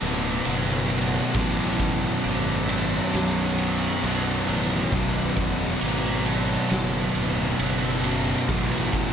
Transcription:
0.00 0.38 D1 medium
0.00 0.45 B1 medium
0.00 0.92 B1 medium
0.00 0.44 F#2 medium
0.00 0.88 F#2 loud
0.00 0.47 B2 medium
0.00 0.90 B2 loud
0.00 0.48 F#3 medium
0.00 0.49 D4 medium
0.00 ride medium
0.45 1.19 F#1 medium
0.45 1.34 B1 medium
0.45 1.33 F#2 medium
0.45 1.37 B2 medium
0.45 1.37 F#3 medium
0.45 1.38 D4 medium
0.45 ride loud
0.70 snare soft
0.90 1.34 B1 medium
0.90 1.33 F#2 medium
0.90 1.37 B2 medium
0.90 ride medium
1.34 2.08 A1 medium
1.34 2.72 B1 medium
1.34 4.50 B1 loud
1.34 2.67 F#2 loud
1.34 4.46 F#2 loud
1.34 2.71 B2 loud
1.34 4.47 B2 loud
1.34 2.70 F#3 loud
1.34 kick loud
1.34 ride loud
1.39 2.69 D4 loud
1.80 kick medium
1.80 ride medium
2.24 2.98 G#1 medium
2.24 ride loud
2.69 4.03 B1 medium
2.69 4.02 F#2 medium
2.69 4.05 B2 medium
2.69 4.06 F#3 medium
2.69 4.06 D4 medium
2.69 ride medium
3.14 3.87 B1 medium
3.14 snare loud
3.14 ride loud
3.58 ride medium
4.03 4.91 B1 medium
4.03 4.40 B1 medium
4.03 4.90 F#2 medium
4.03 4.93 B2 medium
4.03 4.94 F#3 medium
4.03 4.95 D4 medium
4.03 ride medium
4.47 4.85 A1 medium
4.47 4.91 B1 medium
4.47 4.91 F#2 medium
4.47 4.94 B2 medium
4.47 ride medium
4.91 5.29 B0 loud
4.91 8.07 B1 loud
4.91 6.28 B1 loud
4.91 6.24 F#2 loud
4.91 8.03 F#2 loud
4.91 6.27 B2 loud
4.91 8.04 B2 loud
4.91 6.26 F#3 loud
4.91 6.25 D4 loud
4.91 kick loud
4.91 ride loud
5.36 5.74 E1 loud
5.36 kick medium
5.36 ride medium
5.81 6.55 G#1 medium
5.81 ride loud
6.25 7.59 B1 medium
6.25 7.59 F#2 medium
6.25 7.61 B2 medium
6.25 7.61 F#3 medium
6.25 7.62 D4 medium
6.25 ride medium
6.70 7.08 F#1 medium
6.70 snare loud
6.70 ride loud
7.15 7.52 D1 medium
7.15 ride medium
7.59 8.33 F#1 loud
7.59 8.48 B1 medium
7.59 8.47 F#2 medium
7.59 8.50 B2 medium
7.59 8.51 F#3 medium
7.59 8.52 D4 medium
7.59 ride loud
7.84 snare soft
8.04 8.48 B1 medium
8.04 8.47 F#2 medium
8.04 8.51 B2 loud
8.04 ride medium
8.48 9.13 A1 loud
8.48 9.13 B1 loud
8.48 9.13 F#2 loud
8.48 9.13 B2 loud
8.48 9.13 F#3 loud
8.48 9.13 D4 loud
8.48 kick loud
8.48 ride loud
8.93 kick medium
8.93 ride medium

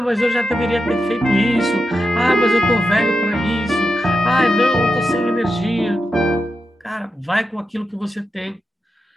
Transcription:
0.18 0.54 C5 medium
0.50 0.81 D#2 medium
0.50 0.91 A#4 medium
0.86 1.10 G3 medium
0.86 1.10 D4 soft
0.86 1.10 D#4 soft
0.86 1.10 F4 medium
0.86 1.23 D5 medium
1.21 1.51 C2 medium
1.21 1.51 C3 medium
1.21 1.56 C5 medium
1.54 1.79 A#3 soft
1.54 1.79 C4 soft
1.54 1.79 D4 soft
1.54 1.80 D#4 soft
1.54 1.80 F4 medium
1.54 1.90 A#4 medium
1.91 2.22 F2 medium
1.91 2.94 G#4 medium
2.27 2.51 G#3 soft
2.27 2.51 D#4 soft
2.27 2.51 F4 soft
2.27 2.51 G4 medium
2.62 2.93 A#1 medium
2.97 3.21 G#3 soft
2.97 3.21 A#3 soft
2.97 3.21 D4 medium
2.97 3.34 C5 medium
3.33 3.63 D#2 medium
3.33 3.68 A#4 medium
3.69 3.92 G3 soft
3.69 3.92 D4 soft
3.69 3.92 D#4 soft
3.69 3.92 F4 medium
3.69 4.05 D5 loud
4.04 4.34 A#1 medium
4.04 5.79 D#5 loud
4.39 4.62 G3 medium
4.39 4.62 D4 soft
4.39 4.62 D#4 soft
4.39 4.62 F4 medium
4.74 5.04 A#1 medium
4.74 5.04 D3 medium
5.09 5.32 G3 soft
5.09 5.32 D4 soft
5.09 5.32 D#4 soft
5.09 5.32 F4 medium
5.44 5.74 A#1 medium
5.78 6.02 G3 soft
5.78 6.02 D4 soft
5.78 6.02 D#4 soft
5.78 6.02 F4 medium
6.12 6.33 D#2 medium
6.12 6.33 D#3 medium
6.12 6.33 G3 medium
6.12 6.34 D4 medium
6.12 6.33 F4 medium
6.12 6.35 G5 medium

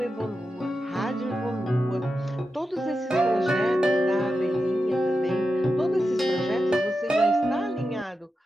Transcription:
0.00 0.93 A3 medium
0.00 0.58 C#4 medium
0.00 2.36 G4 medium
0.00 1.61 C#5 medium
0.20 0.86 A2 medium
0.60 2.35 C#4 medium
0.95 2.35 A3 medium
1.30 1.66 A2 medium
1.66 2.02 B2 medium
2.02 2.38 C#3 medium
2.38 3.03 D2 medium
2.76 3.83 C4 medium
3.10 4.18 F#3 medium
3.10 3.47 D5 medium
3.10 3.45 F5 medium
3.47 4.12 D3 medium
3.47 3.81 F#4 medium
3.47 3.82 D5 medium
3.83 4.90 C4 medium
3.83 5.23 D5 medium
4.20 5.27 F#3 medium
4.54 5.19 D2 medium
4.91 5.99 C4 medium
5.29 6.36 F#3 medium
5.64 6.28 D3 medium
5.99 6.19 A3 medium
6.19 6.72 C4 medium
6.38 6.72 F#3 medium
6.72 7.36 G2 medium
6.72 7.07 D5 medium
7.09 8.02 D4 medium
7.09 8.02 F5 loud
7.42 8.02 B3 medium
7.77 8.02 D3 medium

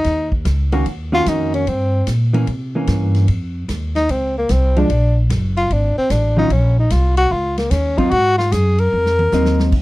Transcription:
0.00 0.30 D#4 medium
0.04 0.44 D#2 medium
0.04 kick soft
0.04 snare soft
0.04 ride medium
0.32 kick medium
0.45 0.85 C#2 loud
0.45 kick soft
0.45 snare medium
0.45 hi-hat pedal medium
0.45 ride medium
0.72 0.85 D#3 medium
0.72 0.85 A#3 medium
0.72 0.85 C#4 medium
0.72 0.85 F#4 loud
0.72 ride soft
0.86 1.25 D#2 medium
0.86 kick soft
0.86 ride medium
1.12 1.64 D#3 medium
1.12 1.64 A#3 medium
1.12 1.64 C#4 medium
1.12 1.30 F4 loud
1.12 1.64 F#4 medium
1.26 1.66 F2 medium
1.26 1.54 D#4 medium
1.26 kick soft
1.26 snare medium
1.26 hi-hat pedal medium
1.26 ride medium
1.54 1.70 C#4 medium
1.54 ride soft
1.67 2.06 G2 medium
1.67 2.08 C4 medium
1.67 kick soft
1.67 ride medium
2.07 2.46 A#2 medium
2.07 kick soft
2.07 snare medium
2.07 hi-hat pedal medium
2.07 ride medium
2.33 2.46 E3 medium
2.33 2.46 A#3 medium
2.33 2.47 C#4 medium
2.33 ride medium
2.47 2.87 C3 medium
2.47 kick soft
2.47 ride medium
2.75 3.26 E3 medium
2.75 3.26 A#3 medium
2.75 3.27 C#4 medium
2.87 3.27 G2 loud
2.87 kick soft
2.87 snare medium
2.87 hi-hat pedal medium
2.87 ride medium
3.14 snare soft
3.14 ride soft
3.28 3.67 F2 medium
3.28 kick soft
3.28 ride medium
3.68 4.08 D#2 medium
3.68 kick soft
3.68 snare medium
3.68 hi-hat pedal soft
3.68 ride medium
3.96 4.12 D#4 medium
3.96 snare soft
3.96 ride soft
4.09 4.48 C#2 medium
4.09 4.37 C4 medium
4.09 kick soft
4.09 ride medium
4.38 4.53 A#3 medium
4.49 4.89 C2 medium
4.49 4.80 C4 medium
4.49 kick soft
4.49 snare medium
4.49 hi-hat pedal medium
4.49 ride medium
4.76 4.88 F3 medium
4.76 4.89 G#3 medium
4.76 4.89 D4 medium
4.76 5.18 D4 medium
4.76 ride soft
4.90 5.29 A#1 medium
4.90 kick soft
4.90 ride medium
5.30 5.69 F#1 loud
5.30 kick soft
5.30 snare medium
5.30 hi-hat pedal soft
5.30 ride medium
5.57 5.74 F4 medium
5.57 ride soft
5.70 5.95 G#1 medium
5.70 5.97 D4 medium
5.70 kick soft
5.70 ride medium
5.98 6.13 C4 loud
6.10 6.49 A1 medium
6.10 6.38 D4 medium
6.10 kick soft
6.10 snare medium
6.10 hi-hat pedal medium
6.10 ride medium
6.37 6.49 D#3 medium
6.37 6.50 F#3 medium
6.37 6.50 C#4 medium
6.37 6.54 D#4 medium
6.37 6.50 F4 medium
6.50 6.89 A#1 medium
6.50 6.78 C#4 medium
6.50 kick soft
6.50 ride medium
6.79 6.93 D#4 medium
6.90 7.30 C2 medium
6.90 7.17 F4 medium
6.90 kick soft
6.90 snare medium
6.90 hi-hat pedal medium
6.90 ride medium
7.17 7.34 F#4 loud
7.17 ride medium
7.31 7.70 C#2 medium
7.31 7.58 F4 medium
7.31 kick soft
7.57 7.72 A#3 medium
7.57 snare medium
7.57 ride medium
7.71 8.10 D#2 medium
7.71 7.99 C#4 medium
7.71 kick soft
7.71 snare medium
7.71 hi-hat pedal soft
7.71 ride medium
7.98 8.10 F#3 medium
7.98 8.10 C4 medium
7.98 8.11 D#4 medium
7.98 8.12 F4 medium
7.98 kick soft
7.98 ride soft
8.11 8.51 G#2 medium
8.11 8.38 F#4 loud
8.11 kick soft
8.11 ride medium
8.38 8.54 F4 medium
8.38 snare medium
8.52 8.91 F#2 medium
8.52 8.81 G#4 medium
8.52 kick soft
8.52 snare medium
8.52 hi-hat pedal medium
8.52 ride medium
8.78 9.66 A#4 medium
8.78 ride medium
8.93 9.31 F2 medium
9.06 snare medium
9.19 high tom medium
9.32 9.71 D#2 loud
9.32 9.73 F#3 medium
9.32 9.73 C4 medium
9.32 9.73 D#4 medium
9.32 snare medium
9.32 hi-hat pedal medium
9.45 snare medium
9.59 snare medium
9.72 9.82 C#2 medium
9.72 kick medium
9.72 crash medium

